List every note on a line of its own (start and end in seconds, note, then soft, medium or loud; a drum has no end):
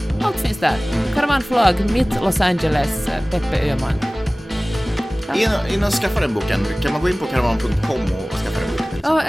0.00 0.11 A1 medium
0.00 9.00 A3 medium
0.00 9.00 E4 medium
0.00 9.00 A4 medium
0.00 3.53 C5 medium
0.10 0.28 A2 loud
0.10 kick medium
0.10 tambourine soft
0.10 high conga loud
0.21 0.27 G4 medium
0.21 snare loud
0.21 ride medium
0.21 tambourine soft
0.33 0.42 A1 medium
0.33 0.39 A3 medium
0.33 ride soft
0.45 kick medium
0.45 ride medium
0.45 tambourine medium
0.45 low conga medium
0.57 tambourine soft
0.69 1.00 A1 medium
0.69 0.78 A3 medium
0.69 open hi-hat medium
0.69 tambourine soft
0.69 high conga medium
0.81 tambourine soft
0.92 1.01 A3 medium
0.92 ride medium
0.92 tambourine medium
0.92 low conga medium
1.05 1.14 A1 loud
1.05 snare soft
1.05 tambourine soft
1.16 1.22 G4 medium
1.16 snare loud
1.16 ride medium
1.16 tambourine soft
1.28 1.38 A1 medium
1.28 ride soft
1.28 tambourine soft
1.28 high conga loud
1.40 ride medium
1.40 tambourine medium
1.52 1.64 C4 medium
1.52 snare soft
1.52 tambourine soft
1.64 2.01 A1 medium
1.64 1.73 A3 medium
1.64 kick loud
1.64 ride medium
1.64 tambourine soft
1.76 1.81 A3 medium
1.88 snare medium
1.88 ride medium
1.88 tambourine medium
2.00 2.18 A2 medium
2.00 kick medium
2.00 tambourine soft
2.00 high conga medium
2.12 2.17 G4 medium
2.12 snare loud
2.12 ride medium
2.12 tambourine soft
2.24 2.33 A1 medium
2.24 2.29 A3 medium
2.24 tambourine soft
2.36 kick medium
2.36 ride medium
2.36 tambourine medium
2.36 low conga medium
2.48 ride soft
2.48 tambourine soft
2.59 2.91 A1 medium
2.59 2.68 A3 medium
2.59 ride medium
2.59 tambourine soft
2.59 high conga medium
2.71 snare soft
2.71 tambourine soft
2.71 low conga medium
2.83 2.92 A3 medium
2.83 ride medium
2.83 tambourine medium
2.96 3.21 E1 loud
2.96 tambourine soft
2.96 low conga medium
3.07 3.12 G4 medium
3.07 snare loud
3.07 ride medium
3.07 tambourine soft
3.19 3.50 A1 loud
3.19 tambourine soft
3.19 high conga medium
3.31 ride medium
3.31 tambourine medium
3.43 3.55 C4 medium
3.43 tambourine soft
3.55 3.92 A1 loud
3.55 3.64 A3 medium
3.55 9.00 B4 medium
3.55 kick loud
3.55 ride medium
3.55 tambourine soft
3.68 3.72 A3 medium
3.78 ride medium
3.78 tambourine medium
3.78 muted conga medium
3.90 4.08 A2 medium
3.90 kick medium
3.90 tambourine soft
3.90 high conga medium
4.02 4.08 G4 medium
4.02 snare loud
4.02 clap loud
4.02 ride medium
4.02 tambourine soft
4.14 4.24 A1 medium
4.14 4.20 A3 medium
4.14 ride soft
4.26 kick medium
4.26 ride medium
4.26 tambourine medium
4.26 low conga medium
4.38 tambourine soft
4.38 muted conga medium
4.50 4.81 A1 medium
4.50 4.59 A3 medium
4.50 open hi-hat medium
4.50 tambourine soft
4.50 high conga medium
4.62 tambourine soft
4.74 4.82 A3 medium
4.74 ride medium
4.74 tambourine medium
4.74 muted conga soft
4.74 low conga medium
4.86 4.95 A1 loud
4.86 snare soft
4.86 tambourine soft
4.98 5.03 G4 medium
4.98 snare loud
4.98 clap loud
4.98 ride medium
4.98 tambourine soft
5.10 5.19 A1 loud
5.10 ride soft
5.10 tambourine soft
5.10 muted conga medium
5.10 high conga medium
5.21 ride medium
5.21 tambourine medium
5.34 5.45 C4 medium
5.34 snare soft
5.34 tambourine soft
5.46 5.83 A1 loud
5.46 5.54 A3 medium
5.46 kick loud
5.46 ride medium
5.46 tambourine soft
5.58 5.63 A3 medium
5.70 snare medium
5.70 ride medium
5.70 tambourine medium
5.70 muted conga medium
5.81 5.99 A2 medium
5.81 kick medium
5.81 tambourine soft
5.81 high conga medium
5.92 5.98 G4 medium
5.92 snare loud
5.92 clap loud
5.92 ride medium
5.92 tambourine soft
6.05 6.14 A1 medium
6.05 6.10 A3 medium
6.05 tambourine soft
6.16 kick loud
6.16 ride medium
6.16 tambourine medium
6.16 low conga medium
6.29 ride soft
6.29 tambourine soft
6.29 muted conga soft
6.40 6.72 A1 medium
6.40 6.49 A3 medium
6.40 ride medium
6.40 tambourine soft
6.40 high conga medium
6.53 snare soft
6.53 tambourine soft
6.53 low conga medium
6.64 6.73 A3 medium
6.64 ride medium
6.64 tambourine medium
6.76 6.85 A1 loud
6.76 tambourine soft
6.76 low conga medium
6.88 6.94 G4 medium
6.88 snare loud
6.88 clap medium
6.88 ride medium
6.88 tambourine soft
7.00 7.09 A1 loud
7.00 tambourine soft
7.00 high conga medium
7.11 ride medium
7.11 tambourine medium
7.24 7.36 C4 medium
7.24 tambourine soft
7.36 7.73 A1 loud
7.36 7.44 A3 medium
7.36 kick loud
7.36 ride medium
7.36 tambourine soft
7.49 7.53 A3 medium
7.59 ride medium
7.59 tambourine medium
7.59 muted conga medium
7.72 7.90 A2 loud
7.72 kick medium
7.72 tambourine soft
7.72 high conga medium
7.83 7.89 G4 medium
7.83 snare loud
7.83 clap loud
7.83 ride medium
7.83 tambourine soft
7.96 8.05 A1 medium
7.96 8.01 A3 medium
7.96 ride soft
8.07 kick loud
8.07 ride medium
8.07 tambourine medium
8.07 low conga medium
8.19 tambourine soft
8.19 muted conga soft
8.31 8.62 A1 medium
8.31 8.40 A3 medium
8.31 open hi-hat medium
8.31 tambourine soft
8.31 high conga medium
8.43 tambourine soft
8.55 8.63 A3 medium
8.55 ride medium
8.55 tambourine medium
8.55 muted conga soft
8.55 low conga medium
8.67 8.76 A1 loud
8.67 snare soft
8.67 tambourine soft
8.79 8.84 G4 medium
8.79 snare loud
8.79 clap loud
8.79 ride medium
8.79 tambourine soft
8.90 9.00 A1 medium
8.90 ride soft
8.90 tambourine soft
8.90 muted conga medium
8.90 high conga medium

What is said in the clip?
Allt finns där. Mm. Karavanförlag, Mitt Los Angeles, eh, Peppe Öhman. Ja. In, in och skaffa den boken. Kan man gå in på karavan.com och, och skaffa den boken till Ja, exempel?